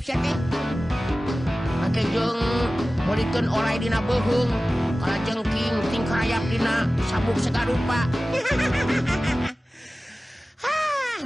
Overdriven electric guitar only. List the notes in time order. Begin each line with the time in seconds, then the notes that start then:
0.14 E2 B2 E3
0.33 E2 B2
0.51 D3 A3 D4
0.71 E2 B2
0.90 B2 F#3 B3
1.09 G2 D3 G3
1.28 E2 B2
1.47 A2 E3 A3
1.67 E2 B2 E3
1.86 E2 B2
2.04 A2 E3 A3
2.24 muted overdriven electric guitar stroke
2.41 B2 F#3 B3
2.62 E2 B2 E3
2.81 E2 B2
3.00 D3 A3 D4
3.19 E2 B2 E3
3.38 E2 B2
3.56 D3 A3 D4
3.76 E2 B2
3.93 B2 F#3 B3
4.12 G2 D3 G3
4.32 E2 B2
4.51 A2 E3 A3
4.69 E2 B2 E3
4.89 E2 B2
5.08 A2 E3 A3
5.27 muted overdriven electric guitar stroke
5.45 D3 A3 D4
5.83 E2 B2 E3
6.21 E2 B2 E3
6.42 E2 B2
6.61 D3 A3 D4
6.80 E2 B2
6.99 B2 F#3 B3
7.18 G2 D3 G3
7.36 E2 B2
7.55 A2 E3 A3
7.74 E2 B2 E3
7.94 E2 B2
8.13 A2 E3 A3
8.33 muted overdriven electric guitar stroke
8.51 B2 F#3 B3
8.71 E2 B2 E3
8.90 E2 B2
9.08 D3 A3 D4
9.27 E2 B2 E3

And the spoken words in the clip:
sia teh. Make jeung mulikeun oleh dina beuheung kala jengking ting kayap dina sabuk segarupa. Hah,